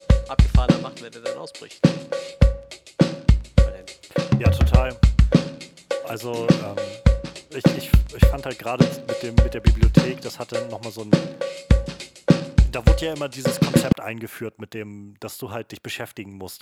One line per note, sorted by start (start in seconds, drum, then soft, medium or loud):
0.10 kick loud
0.10 closed hi-hat medium
0.10 cowbell medium
0.26 closed hi-hat soft
0.39 kick loud
0.39 closed hi-hat loud
0.55 kick medium
0.55 closed hi-hat medium
0.69 snare loud
0.69 cowbell medium
0.97 closed hi-hat medium
1.12 closed hi-hat soft
1.26 closed hi-hat medium
1.26 cowbell medium
1.55 closed hi-hat medium
1.71 closed hi-hat medium
1.84 snare medium
1.84 cowbell medium
2.00 closed hi-hat soft
2.12 open hi-hat medium
2.12 cowbell medium
2.29 closed hi-hat soft
2.41 kick loud
2.41 closed hi-hat medium
2.41 cowbell medium
2.71 closed hi-hat medium
2.87 closed hi-hat medium
3.00 snare loud
3.00 cowbell medium
3.29 kick medium
3.29 closed hi-hat medium
3.44 closed hi-hat soft
3.58 kick loud
3.58 closed hi-hat medium
3.58 cowbell medium
3.88 closed hi-hat medium
4.03 closed hi-hat soft
4.16 snare soft
4.16 cowbell medium
4.32 high tom medium
4.45 mid tom medium
4.45 cowbell medium
4.61 floor tom medium
4.74 kick loud
4.74 closed hi-hat medium
4.74 cowbell medium
4.90 closed hi-hat soft
5.03 kick loud
5.03 closed hi-hat medium
5.19 kick medium
5.19 closed hi-hat medium
5.32 snare loud
5.32 cowbell medium
5.61 closed hi-hat medium
5.77 closed hi-hat soft
5.91 closed hi-hat loud
5.91 cowbell medium
6.07 closed hi-hat soft
6.20 closed hi-hat medium
6.36 closed hi-hat soft
6.48 snare loud
6.48 cowbell medium
6.77 open hi-hat medium
6.77 cowbell medium
6.94 closed hi-hat soft
7.06 kick loud
7.06 closed hi-hat medium
7.06 cowbell medium
7.24 snare soft
7.36 closed hi-hat medium
7.52 closed hi-hat medium
7.65 snare loud
7.65 cowbell medium
7.93 kick medium
7.93 closed hi-hat medium
8.09 closed hi-hat soft
8.22 kick loud
8.22 closed hi-hat medium
8.22 cowbell medium
8.38 closed hi-hat soft
8.51 closed hi-hat medium
8.67 closed hi-hat medium
8.80 snare medium
8.80 cowbell medium
9.09 open hi-hat medium
9.09 cowbell medium
9.24 closed hi-hat medium
9.37 kick loud
9.37 closed hi-hat medium
9.37 cowbell medium
9.66 kick loud
9.66 closed hi-hat medium
9.82 kick medium
9.82 closed hi-hat medium
9.97 snare loud
9.97 cowbell medium
10.25 closed hi-hat medium
10.41 closed hi-hat soft
10.54 closed hi-hat medium
10.54 cowbell medium
10.70 closed hi-hat soft
10.83 closed hi-hat medium
10.99 closed hi-hat soft
11.13 snare loud
11.13 cowbell medium
11.41 open hi-hat medium
11.41 cowbell medium
11.57 closed hi-hat medium
11.70 kick loud
11.70 closed hi-hat medium
11.70 cowbell medium
11.86 snare soft
11.86 closed hi-hat soft
12.00 closed hi-hat loud
12.16 closed hi-hat medium
12.28 snare loud
12.28 cowbell medium
12.45 closed hi-hat soft
12.58 kick medium
12.58 closed hi-hat medium
12.74 closed hi-hat soft
12.87 kick medium
12.87 closed hi-hat loud
12.87 cowbell medium
13.03 closed hi-hat soft
13.16 closed hi-hat medium
13.32 closed hi-hat medium
13.45 snare medium
13.45 cowbell medium
13.62 snare medium
13.74 snare medium
13.74 cowbell medium